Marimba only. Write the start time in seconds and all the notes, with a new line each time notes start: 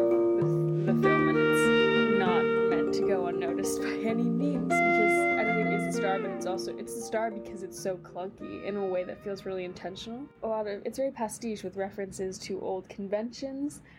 4.10 F3
4.40 D5
4.56 C4
4.87 F4
5.02 F4
5.17 D5
5.48 F3
5.63 A#4
5.94 A#3
6.25 G5
6.40 F4
6.71 A#4
6.86 A#4
7.01 G5
7.32 A#3
7.77 D#3
8.09 C5
8.23 A#3
8.55 D#4
8.71 D#4
8.87 C5
9.17 D#3
9.33 A4
9.64 G3 C6
9.71 D6
9.78 D#6
9.86 C6
9.93 A#5
10.01 C6
10.09 D4 D6
10.16 C6
10.23 A#5
10.32 G5
10.39 F5
10.47 G5
10.54 G4 A5
10.63 F5
10.70 D#5
10.78 F5
10.86 G5
10.94 D#5
11.02 G3 D5
11.09 D#5
11.17 F5
11.25 D#5
11.32 D5
11.39 A#4